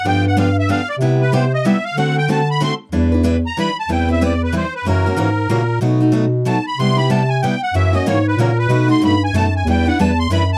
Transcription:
X:1
M:3/4
L:1/8
Q:"Swing" 1/4=187
K:Dmix
V:1 name="Accordion"
g f =f e f d | z B c _e =e =f | f g a b c' z | [K:Em] z3 ^a b =a |
g e d B c B | ^A6 | z4 a b | c' b a ^g =g f |
e ^d ^c B ^A B- | B c' b ^g a g | g f a c' b a |]
V:2 name="Steel-string acoustic guitar"
[D,=F,B,DG] z [D,F,B,DG] z [D,F,B,DG] z | [C,G,B,EG] z [C,G,B,EG] z [C,G,B,EG] z | [D,A,CFA] z [D,A,CFA] z [D,A,CFA] z | [K:Em] [E,G,DEB] [DEB] [E,G,DEB] z [E,G,DEB] z |
[E,G,CEB] [CEB] [E,G,CEB] z [E,G,CEB] z | [^C,E,^A,^CF] [A,CF] [C,E,A,CF] z [C,E,A,CF] z | [B,,F,A,^DF] [A,DF] [B,,F,A,DF] z [B,,F,A,DF] z | [C,G,B,EG] [B,EG] [C,G,B,EG] z [C,G,B,EG] z |
[^C,E,^A,^CF] [A,CF] [C,E,A,CF] z [C,E,A,CF] z | [B,,F,A,^DF] [A,DF] [B,,F,A,DF] z [B,,F,A,DF] z | [E,G,DEB] [DEB] [E,G,DEB] z [E,G,DEB] z |]
V:3 name="Bass clarinet" clef=bass
G,,6 | C,6 | D,6 | [K:Em] E,,4 z2 |
E,,6 | F,,2 ^G,,2 ^A,,2 | B,,6 | C,6 |
F,,2 ^G,,2 ^A,,2 | B,,2 G,,2 F,,2 | E,,2 E,,2 F,,2 |]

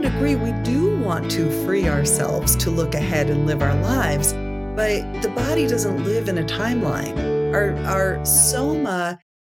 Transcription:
X:1
M:3/4
L:1/8
Q:"Swing" 1/4=101
K:D
V:1 name="Steel-string acoustic guitar"
[A,,E,A,CE]2 [E,A,CE]2 [E,A,CE] [A,CE] | [D,F,A,DE]2 [F,A,DE]2 [F,A,DE]2 | [G,,D,G,B,DG]2 [G,B,DG]2 [G,B,DG] [G,B,DG] | [A,,E,A,CE]2 [E,A,CE]2 [E,A,CE] [A,CE] |
[D,A,DF]2 [D,A,DF]2 [D,A,DF] [A,DF] |]
V:2 name="Upright bass" clef=bass
A,,,6 | D,,2 B,,,2 A,,,2 | G,,,6 | A,,,6 |
D,,6 |]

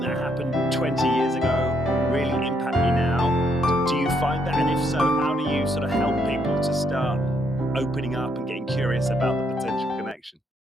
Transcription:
X:1
M:3/4
L:1/16
Q:1/4=130
K:C
V:1 name="Grand piano"
c4 e4 a2 g2 | e4 d6 z2 | f4 a4 d'2 c'2 | ^f4 a4 d'2 c'2 |
d4 f2 e2 d4 | c8- c2 z2 | c2 d f e3 g a2 g2 |]
V:2 name="Grand piano" clef=bass
[C,,,C,,]4 [E,CG]4 [E,CG]4 | [E,,,E,,]4 [G,CG]4 [G,CG]4 | [F,,,F,,]4 [F,CA]4 [F,CA]4 | [^F,,,^F,,]4 [^D,CA]4 [D,CA]4 |
[G,,,G,,D,B,G]4 [A,,,A,,G,CE]4 [G,,,G,,G,B,F]4 | [C,,,C,,]4 [G,CE]4 [G,CE]4 | [C,,,C,,]4 [G,CG]4 [G,CG]4 |]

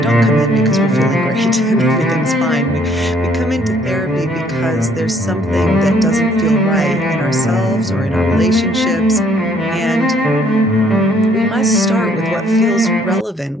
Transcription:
X:1
M:3/4
L:1/16
Q:1/4=69
K:F
V:1 name="Cello" clef=bass
B,, D, A, G, C, F, B, A, C, E, C B, | F,,4 A,, C, D, E, C, B,, A,, G,, | F,, G, A, B, A, G, F, E, C, B,, A,, G,, | F,, A, B, C A, G, F, E, B, C D, A, |
A,, G, A, B, A, G, F, E, A, B, F, G, |]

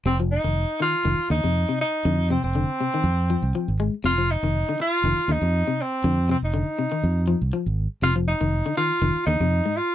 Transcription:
X:1
M:4/4
L:1/16
Q:"Swing 16ths" 1/4=121
K:Fdor
V:1 name="Tenor saxophone"
C2 E4 F4 E4 E2- | E2 C C8- C3 z2 | F2 E4 F4 E4 C2- | C2 C E8 z4 z |
F2 E4 F4 E4 F2 |]
V:2 name="Clean electric guitar" clef=bass
C, F,2 E,2 z E,2 E,2 D, C,2 C,2 z | D,2 C,2 D,2 C, E,2 z F,2 F,2 A,2 | C, F,2 E,2 D, z2 E,2 D, z2 C,2 z | D,2 C,2 D,2 C, E,2 z F,2 F,2 z2 |
C, F,2 E,2 D, E,2 E,2 D, C,2 A,,2 z |]
V:3 name="Fingered electric bass" clef=bass
F,,,3 F,,,2 z3 F,,, z E,, F,,2 z3 | F,,3 F,,,2 z3 F,,3 C,, z A,,,2 z | F,,,3 F,,,2 z3 F,,, z E,, F,,2 z3 | F,,3 F,,,2 z3 F,,3 C,, z A,,,2 z |
F,,,3 F,,,2 z3 F,,, z E,, F,,2 z3 |]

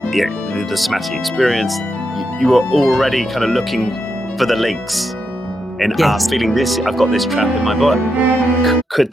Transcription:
X:1
M:3/4
L:1/16
Q:1/4=123
K:Em
V:1 name="Violin"
c2 d2 e3 f e3 f | g2 b2 a3 b a3 c' | ^c4 e3 f e3 c | e4 ^d4 z4 |
G2 A2 B3 c B3 d | c2 B2 A2 c2 B4 |]
V:2 name="Grand piano"
(3A,,2 E2 A2 (3C2 A2 C2 (3E,2 C2 E2 | (3G,,2 E2 B2 (3B,2 B2 B,2 (3A,,,2 F,2 [Ec]2 | (3^A,,,2 E2 ^c2 (3G,2 c2 G,2 (3^A,,2 G,2 E2 | (3B,,,2 F2 B2 (3F,2 B2 F,2 (3F,,2 F,2 F2 |
E,,2 B,,2 E2 G2 E2 G,2 | E,,2 E,2 F2 A2 E,,2 [^DA]2 |]
V:3 name="Cello"
E,4 F,4 E,4 | E,8 F,4 | G,4 G,8 | F,4 B,2 A,2 G,2 F,2 |
G,2 A,2 B,3 C B,3 D | C2 B,2 A,2 C2 B,4 |]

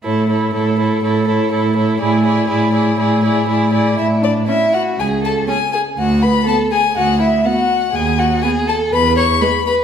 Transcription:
X:1
M:4/4
L:1/8
Q:1/4=122
K:A
V:1 name="Violin"
c c c c c c c c | d d d d d d d d | e d e f g a g g | f b a g f e f2 |
g f g a b c' b b |]
V:2 name="Violin"
A A A A A A A A | G G G G G G G G | E D E F G A G G | F B A G F E F2 |
G F G A B c B B |]
V:3 name="Viola"
E E E E E E E E | E E E E E E E E | z2 C2 z2 C2 | z2 B,2 z2 B,2 |
z2 B,2 z2 G,2 |]
V:4 name="Cello" clef=bass
A,,2 A,,2 A,,2 A,,2 | A,,2 A,,2 A,,2 A,,2 | A,,2 z2 C,,2 z2 | D,,2 z2 D,,2 z2 |
^D,,2 z2 E,,2 z2 |]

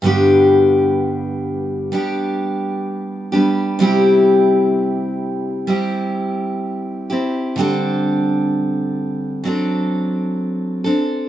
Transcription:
X:1
M:4/4
L:1/8
Q:1/4=64
K:G
V:1 name="Steel-string acoustic guitar"
[G,,D,G,B,DG]4 [G,B,DG]3 [G,B,DG] | [C,G,CEG]4 [G,CEG]3 [CEG] | [D,G,CDA]4 [F,CDA]3 [CDA] |]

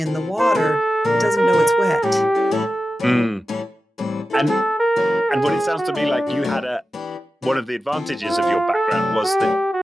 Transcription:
X:1
M:4/4
L:1/8
Q:"Swing" 1/4=122
K:Aphr
V:1 name="Flugelhorn"
z c A2 B B3 | G2 A2 z4 | [K:Ephr] z A A _B2 ^G2 ^F | D2 z6 |
z F2 A2 G2 ^F |]
V:2 name="Steel-string acoustic guitar"
[C,F,CEA] [CEA] [C,F,CEA] z [B,,D,F,B,DA] z [B,,D,F,B,DA] z | [A,,E,G,^CEA] [G,CEA] [A,,E,G,CEA] z [A,,E,G,CEA] z [A,,E,G,CEA] z | [K:Ephr] [A,,E,G,CEA] [G,CEA] [A,,E,G,CEA] z [^F,,^C,E,^A,^C^F] z [F,,C,E,A,CF] z | [^F,,B,,^F,A,D^F] [F,A,DF] [F,,B,,F,A,DF] z [E,B,DG] z [E,B,DG] z |
[F,CEA] [CEA] [F,CEA] z [^F,,C,^F,A,D^F] z [F,,C,F,A,DF] z |]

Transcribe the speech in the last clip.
in the water; it doesn't know it's wet. Mm. And and what it sounds to me like you had a one of the advantages of your background was that